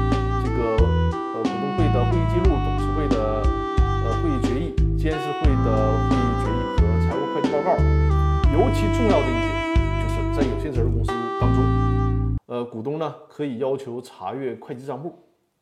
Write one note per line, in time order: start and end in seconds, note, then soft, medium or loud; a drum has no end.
0.00 0.61 A1 medium
0.00 0.36 D4 medium
0.00 0.48 G4 loud
0.12 snare loud
0.12 closed hi-hat medium
0.45 0.74 E4 medium
0.45 0.81 A4 medium
0.45 closed hi-hat medium
0.78 1.07 E2 medium
0.78 1.08 F#4 medium
0.78 1.12 B4 loud
0.78 kick loud
0.78 closed hi-hat medium
1.11 1.41 E4 medium
1.11 1.47 G4 medium
1.11 closed hi-hat medium
1.45 1.75 G3 medium
1.45 2.13 F#4 medium
1.45 snare loud
1.45 closed hi-hat medium
1.78 2.36 A1 medium
1.78 2.36 E4 medium
1.78 snare soft
1.78 closed hi-hat soft
2.12 2.47 E4 medium
2.12 snare soft
2.12 closed hi-hat soft
2.44 3.60 G1 medium
2.44 2.74 D4 medium
2.44 2.80 F#4 loud
2.44 kick loud
2.44 closed hi-hat medium
2.78 3.36 D4 medium
2.78 3.12 G4 medium
2.78 snare soft
2.78 closed hi-hat medium
3.11 4.81 G4 medium
3.11 snare loud
3.11 closed hi-hat medium
3.44 3.74 E4 medium
3.44 kick medium
3.44 closed hi-hat medium
3.77 4.65 G1 medium
3.77 4.07 F#5 medium
3.77 kick medium
3.77 snare soft
3.77 closed hi-hat medium
4.11 4.41 E4 medium
4.11 snare soft
4.11 closed hi-hat medium
4.44 4.74 G4 medium
4.44 snare medium
4.44 closed hi-hat medium
4.78 5.07 G#1 medium
4.78 5.36 E4 medium
4.78 kick medium
4.78 closed hi-hat medium
5.11 5.49 F#4 medium
5.11 closed hi-hat medium
5.44 6.60 A1 medium
5.44 5.96 G3 medium
5.44 5.96 B3 medium
5.44 5.96 C4 medium
5.44 5.74 C4 medium
5.44 5.96 E4 medium
5.44 6.48 G4 loud
5.44 kick loud
5.44 closed hi-hat medium
5.77 6.36 D4 medium
5.77 closed hi-hat medium
6.11 6.37 G3 medium
6.11 6.37 B3 medium
6.11 6.37 C4 medium
6.11 6.37 E4 medium
6.11 snare loud
6.11 closed hi-hat medium
6.43 6.95 G3 medium
6.43 6.95 B3 medium
6.43 6.95 C4 medium
6.43 6.95 E4 medium
6.43 6.74 E4 medium
6.43 6.80 B4 medium
6.43 closed hi-hat medium
6.78 7.07 E2 medium
6.78 7.07 F#4 medium
6.78 7.14 A4 medium
6.78 kick medium
6.78 closed hi-hat medium
7.10 7.36 G3 medium
7.10 7.37 B3 medium
7.10 7.37 C4 medium
7.10 7.40 E4 medium
7.10 7.37 E4 medium
7.10 7.47 B4 medium
7.10 closed hi-hat medium
7.44 8.44 G3 medium
7.44 8.44 B3 medium
7.44 8.44 C4 medium
7.44 8.45 E4 medium
7.44 7.73 G4 medium
7.44 8.12 A4 medium
7.44 snare loud
7.44 closed hi-hat medium
7.78 8.35 D2 medium
7.78 8.35 E4 medium
7.78 closed hi-hat soft
8.10 8.47 G4 medium
8.10 closed hi-hat medium
8.43 9.58 G1 loud
8.43 8.73 D4 medium
8.43 10.82 E4 loud
8.43 kick loud
8.43 closed hi-hat medium
8.77 9.34 E4 medium
8.77 closed hi-hat medium
9.10 snare loud
9.10 closed hi-hat medium
9.43 9.72 E4 medium
9.43 closed hi-hat medium
9.76 10.62 G1 medium
9.76 10.05 F#4 medium
9.76 kick medium
9.76 closed hi-hat medium
10.09 10.38 E4 medium
10.09 closed hi-hat medium
10.41 10.70 G4 medium
10.41 snare medium
10.41 closed hi-hat medium
10.74 11.04 G1 medium
10.74 11.32 E4 medium
10.74 closed hi-hat medium
11.08 12.37 G4 medium
11.08 closed hi-hat medium
11.41 12.38 A1 medium
11.41 11.70 C4 medium
11.74 12.31 D4 medium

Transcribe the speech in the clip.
这个呃，股东会的会议记录、董事会的呃会议决议、监事会的会议决议和财务会计报告。尤其重要的一点，就是在有限责任公司当中，呃，股东呢可以要求查阅会计账簿。